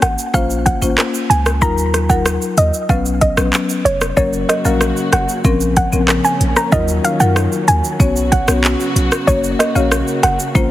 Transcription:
0.02 808-style bass G#1, synth pluck F#5, cross-stick, closed hi-hat, shaker
0.19 shaker
0.34 808-style bass A#1, marimba A#3 C#4 F4 C5, synth pluck F5, kick, shaker
0.50 shaker
0.66 synth pluck F#5, kick, closed hi-hat, shaker
0.82 808-style bass G#1, marimba A#3 C#4 F4 C5, shaker
0.98 cross-stick, clap, shaker
1.14 shaker
1.30 808-style bass C#2, synth pluck G#5, closed hi-hat, shaker
1.46 cross-stick, shaker
1.61 808-style bass D#2, marimba F#3 D#4 F4 A#4, synth pluck A#5, kick, shaker
1.78 shaker
1.94 cross-stick, closed hi-hat, shaker
2.09 marimba F#3 D#4 F4 A#4, synth pluck F#5, kick, shaker
2.26 cross-stick, shaker
2.42 shaker
2.57 808-style bass D#2, synth pluck D#5, closed hi-hat, shaker
2.74 shaker
2.89 808-style bass B1, marimba F#3 B3 C#4 B4, synth pluck F5, kick, shaker
3.06 shaker
3.21 synth pluck D#5, kick, closed hi-hat, shaker
3.37 808-style bass A#1, marimba F#3 B3 C#4 B4, cross-stick, shaker
3.53 clap, shaker
3.69 shaker
3.85 808-style bass F1, synth pluck C#5, closed hi-hat, shaker
4.01 cross-stick, shaker
4.17 808-style bass F#1, string section C#3 F#3 A#3 F#4, marimba F#3 A#3 C#4 A#4, synth pluck C#5, kick, shaker
4.33 shaker
4.49 synth pluck D#5, cross-stick, closed hi-hat, shaker
4.65 808-style bass A#1, marimba F#3 A#3 C#4 A#4, synth pluck F5, shaker
4.81 cross-stick, shaker
4.97 shaker
5.13 808-style bass F#1, synth pluck F#5, cross-stick, closed hi-hat, shaker
5.29 shaker
5.44 808-style bass A#1, string section C#3 C4 C#4, marimba F3 C4 C#4 A#4, kick, shaker
5.61 shaker
5.77 synth pluck F#5, kick, closed hi-hat, shaker
5.92 808-style bass A#1, marimba F3 C4 C#4 A#4, shaker
6.08 cross-stick, clap, shaker
6.24 synth pluck G#5, shaker
6.41 808-style bass A#1, closed hi-hat, shaker
6.56 synth pluck A#5, cross-stick, shaker
6.72 808-style bass D#2, string section D#3 F#3, marimba F#3 D#4 F4 A#4, synth pluck D#5, kick, shaker
6.88 shaker
7.04 synth pluck F5, closed hi-hat, shaker
7.20 808-style bass F#2, marimba F#3 D#4 F4 A#4, synth pluck F#5, shaker
7.36 cross-stick, shaker
7.52 shaker
7.68 808-style bass D#2, synth pluck G#5, closed hi-hat, shaker
7.84 shaker
8.00 808-style bass B1, string section C#3 B3 F#4, marimba B3 C#4 F#4 C#5, kick, shaker
8.16 shaker
8.32 synth pluck F#5, kick, closed hi-hat, shaker
8.48 808-style bass B1, marimba B3 C#4 F#4 C#5, cross-stick, shaker
8.64 clap, shaker
8.80 shaker
8.96 808-style bass B1, closed hi-hat, shaker
9.12 cross-stick, shaker
9.27 808-style bass F#1, marimba A#3 C#4 F#4 C#5, string section A#3, synth pluck C#5, kick, shaker
9.44 shaker
9.59 synth pluck D#5, cross-stick, closed hi-hat, shaker
9.75 808-style bass A#1, marimba A#3 C#4 F#4 C#5, synth pluck F5, shaker
9.92 cross-stick, shaker
10.08 shaker
10.23 808-style bass F#1, synth pluck F#5, cross-stick, closed hi-hat, shaker
10.40 shaker
10.55 808-style bass A#1, marimba A#3 C#4 F4 C5, string section C4 F4, kick, shaker

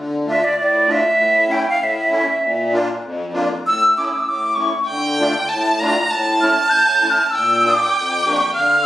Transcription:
Already playing: accordion D3
0.26 accordion A3 D4 F4, flute E5
0.44 flute D5
0.58 accordion A2, flute D5
0.87 accordion A3 D4 F4, flute E5
1.17 accordion A2
1.49 accordion A3 C#4 E4, flute G5
1.70 flute F5
1.79 accordion A2, flute E5
2.11 accordion A3 C#4 E4
2.43 accordion A#2
2.73 accordion A#3 D4 F4
3.03 accordion F2
3.33 accordion A#3 D4 F4
3.65 accordion A2, flute E6
3.97 accordion A3 C#4 E4, flute D6
4.05 flute E6
4.13 flute D6
4.20 flute E6
4.27 accordion A2, flute D6
4.55 accordion A3 C#4 E4, flute C#6
4.87 accordion D3, violin G5
5.19 accordion A3 D4 F4
5.49 accordion A2, violin A5
5.80 accordion A3 D4 F4, violin A#5
6.10 accordion A2, violin A5
6.41 accordion A3 C#4 E4, flute F6
6.70 accordion A2, flute G6
7.03 accordion A3 C#4 E4
7.10 flute F6
7.26 flute F6
7.31 flute E6
7.35 accordion A#2, violin G5
7.62 accordion A#3 D4 F4, flute D6
7.97 accordion F2
8.22 flute C#6
8.26 accordion A#3 D4 G4
8.54 accordion D3, violin F5, flute F6

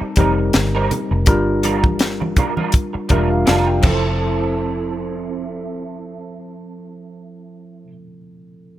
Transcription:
Already playing: tine electric piano G3 C4 D#4 A#4
0.01 muted clean electric guitar stroke, muted fingered electric bass stroke
0.16 fingered electric bass F1, tine electric piano G3 C4 D#4 A#4, clean electric guitar G3 C4 D#4 A#4, kick, closed hi-hat, muted conga, high conga
0.38 muted clean electric guitar stroke
0.53 fingered electric bass G1, muted clean electric guitar stroke, snare, closed hi-hat
0.75 clean electric guitar G3 C4 D#4 A#4
0.91 closed hi-hat, muted conga, low conga
1.11 fingered electric bass F1, muted clean electric guitar stroke
1.26 fingered electric bass G1, tine electric piano G3 D4 F4 A#4, kick, closed hi-hat, low conga
1.63 clean electric guitar G3 D4 F4 A#4, closed hi-hat, muted conga
1.84 kick, high conga
1.99 muted clean electric guitar stroke, snare, closed hi-hat, muted conga
2.20 muted clean electric guitar stroke, high conga
2.36 clean electric guitar G3 D4 F4 A#4, kick, closed hi-hat, muted conga, low conga
2.56 clean electric guitar G3 D4 F4 A#4, high conga
2.72 kick, closed hi-hat
2.93 muted clean electric guitar stroke, muted fingered electric bass stroke
3.09 fingered electric bass E1, clean electric guitar G3 D4 F4 A#4, tine electric piano G3 D4 F4 A#4 E5, kick, closed hi-hat, muted conga, high conga
3.30 tine electric piano F5, muted clean electric guitar stroke
3.46 fingered electric bass F1, clean electric guitar G3 D4 F4 A#4, tine electric piano F4 D5 F5, snare, closed hi-hat
3.67 tine electric piano G5
3.81 fingered electric bass F1, tine electric piano F3 C4 E4, clean electric guitar C4 E4 A4, kick, crash, high conga
3.87 tine electric piano A4, clean electric guitar C5

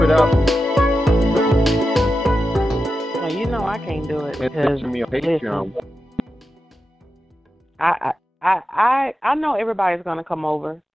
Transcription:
Already playing: analog synth bass A1, nylon-string guitar A3 C#4 E4 B4, string section A4 C#5 E5 B5
0.18 nylon-string guitar E4, steel pan B4, closed hi-hat
0.33 analog synth bass G1, kick, high bongo
0.47 nylon-string guitar B4, cross-stick, snare, closed hi-hat, high bongo
0.77 marimba C#4 E4 A4 B4, nylon-string guitar C#4, steel pan C#5, kick, closed hi-hat, high bongo, low bongo
1.06 analog synth bass A1, nylon-string guitar A3, marimba C#4 E4 A4 B4, kick, closed hi-hat
1.22 closed hi-hat, high bongo
1.36 nylon-string guitar C#4, steel pan A4, closed hi-hat
1.51 analog synth bass A1, marimba C#4 E4 A4 B4, kick, high bongo
1.66 nylon-string guitar E4, cross-stick, snare, closed hi-hat
1.81 closed hi-hat, high bongo
1.96 analog synth bass G1, steel pan B4, nylon-string guitar B4, kick, cross-stick, snare, closed hi-hat
2.25 analog synth bass A1, marimba C#4 E4 A4 B4, nylon-string guitar C#4, steel pan B4, kick, closed hi-hat
2.55 nylon-string guitar D4, steel pan G4, kick, closed hi-hat
2.70 analog synth bass B1, marimba C#4 E4 A4 B4, nylon-string guitar E4, high bongo
2.85 steel pan A4, nylon-string guitar A4, closed hi-hat, high bongo
3.00 nylon-string guitar B4
3.14 marimba C#4 E4 A4 B4, nylon-string guitar C#4, steel pan B4, closed hi-hat, high bongo, low bongo
3.30 snare
3.44 analog synth bass E1, nylon-string guitar E3, marimba B3 E4 G4 B4, string section G4 B4, kick, closed hi-hat
3.59 closed hi-hat, high bongo
3.74 nylon-string guitar B3, closed hi-hat
3.89 analog synth bass F#1, marimba B3 E4 G4 B4, kick, high bongo
4.04 nylon-string guitar E4, closed hi-hat
4.19 closed hi-hat, high bongo
4.33 analog synth bass E1, marimba B3 E4 G4 B4, nylon-string guitar B4, cross-stick, snare, closed hi-hat
4.63 analog synth bass E1, nylon-string guitar G3, kick, closed hi-hat
4.93 nylon-string guitar E4, closed hi-hat
5.08 analog synth bass F#1, kick, high bongo
5.22 nylon-string guitar B4, cross-stick, snare, closed hi-hat, high bongo
5.52 marimba B3 E4 G4 B4, nylon-string guitar B3, kick, closed hi-hat, high bongo, low bongo
5.82 analog synth bass E1, nylon-string guitar E3, marimba B3 E4 G4 B4, string section F#5, kick, closed hi-hat
5.97 closed hi-hat, high bongo
6.12 nylon-string guitar B3, closed hi-hat
6.26 analog synth bass F#1, marimba B3 E4 G4 B4, kick, high bongo
6.41 nylon-string guitar E4, cross-stick, snare, closed hi-hat
6.57 closed hi-hat, high bongo
6.71 analog synth bass E1, nylon-string guitar B4, kick, cross-stick, snare, closed hi-hat
7.01 analog synth bass E1, nylon-string guitar G3, marimba B3 E4 G4 B4, kick, closed hi-hat
7.16 closed hi-hat
7.31 nylon-string guitar E4, kick, closed hi-hat
7.45 analog synth bass F#1, marimba B3 E4 G4 B4, cross-stick
7.60 nylon-string guitar B4, kick, closed hi-hat, high bongo
7.75 kick, closed hi-hat
7.89 marimba B3 E4 G4 B4, nylon-string guitar B3, kick, closed hi-hat, high bongo, low bongo
8.05 snare

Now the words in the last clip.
it up soon. Well, you know I can't do it because me on Patreon. I I I I know everybody's gonna come over.